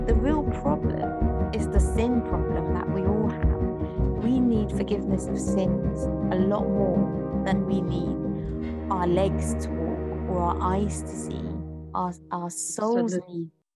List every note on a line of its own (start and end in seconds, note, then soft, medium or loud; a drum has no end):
0.00 3.95 D#3 medium
0.00 3.95 D#4 medium
0.00 3.95 F#4 medium
0.00 3.95 A#4 medium
0.00 impact soft
0.10 0.18 D#2 medium
0.10 0.21 D#3 medium
0.10 taiko medium
0.28 0.36 D#2 soft
0.28 0.40 A#3 medium
0.47 0.54 D#2 soft
0.47 0.58 A#3 medium
0.66 0.73 D#2 medium
0.66 0.77 D#3 medium
0.84 0.91 D#2 soft
0.84 0.95 A#3 soft
1.02 1.10 D#2 soft
1.02 1.14 A#3 medium
1.02 3.21 F5 soft
1.21 1.28 D#2 medium
1.21 1.32 D#3 medium
1.21 taiko medium
1.39 1.47 D#2 soft
1.39 1.51 F#3 medium
1.58 1.65 D#2 soft
1.58 1.70 D#4 medium
1.77 1.84 D#2 soft
1.77 1.89 D#3 medium
1.77 taiko medium
1.95 2.03 D#2 soft
1.95 2.07 A#3 soft
2.13 2.21 D#2 soft
2.13 2.25 A#3 medium
2.31 2.39 D#2 soft
2.31 2.43 D#3 medium
2.31 taiko medium
2.50 2.57 D#2 soft
2.50 2.62 A#3 soft
2.69 2.76 D#2 soft
2.69 2.80 A#3 medium
2.87 2.95 D#2 medium
2.87 2.99 D#3 medium
3.06 3.13 D#2 soft
3.06 3.17 A#3 soft
3.24 3.32 D#2 soft
3.24 3.36 A#3 soft
3.43 3.50 D#2 medium
3.43 3.54 D#3 medium
3.43 taiko medium
3.61 3.69 D#2 soft
3.61 3.73 F#3 soft
3.80 3.88 D#2 soft
3.80 3.92 D#4 soft
3.98 4.06 C2 medium
3.98 4.10 C3 medium
3.98 8.39 D#3 medium
3.98 8.40 D#4 medium
3.98 8.44 G4 medium
3.98 8.43 C5 medium
3.98 taiko medium
4.17 4.24 C2 soft
4.17 4.29 G3 soft
4.36 4.43 C2 soft
4.36 4.47 G3 soft
4.54 4.62 C2 medium
4.54 4.65 C3 medium
4.73 4.80 C2 soft
4.73 4.84 G3 medium
4.91 4.99 C2 soft
4.91 5.03 G3 medium
5.10 5.17 C2 medium
5.10 5.21 C3 medium
5.28 5.36 C2 soft
5.28 5.39 G3 soft
5.47 5.55 C2 soft
5.47 5.58 G3 medium
5.47 7.66 C5 soft
5.65 5.73 C2 medium
5.65 5.76 C3 medium
5.65 taiko soft
5.84 5.92 C2 soft
5.84 5.95 D#3 soft
6.03 6.10 C2 soft
6.03 6.14 C4 medium
6.21 6.29 C2 medium
6.21 6.32 C3 medium
6.40 6.47 C2 soft
6.40 6.51 G3 medium
6.58 6.66 C2 soft
6.58 6.70 G3 medium
6.58 8.40 A#4 soft
6.77 6.84 C2 medium
6.77 6.88 C3 medium
6.95 7.03 C2 soft
6.95 7.07 G3 medium
7.13 7.21 C2 soft
7.13 7.26 G3 medium
7.32 7.40 C2 medium
7.32 7.44 C3 medium
7.51 7.58 C2 soft
7.51 7.62 G3 medium
7.69 7.77 C2 soft
7.69 7.80 G3 soft
7.88 7.95 C2 medium
7.88 7.99 C3 medium
8.06 8.14 C2 soft
8.06 8.17 D#3 soft
8.24 8.32 C2 soft
8.24 8.36 C4 soft
8.43 11.42 D#2 soft
8.43 11.42 D#3 medium
8.43 11.42 D#4 medium
8.43 11.42 F#4 medium
8.43 11.42 A#4 medium
8.43 taiko soft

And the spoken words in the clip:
The real problem is the sin problem that we all have. We need forgiveness of sins a lot more than we need our legs to walk or our eyes to see. Our, our souls Absolutely. need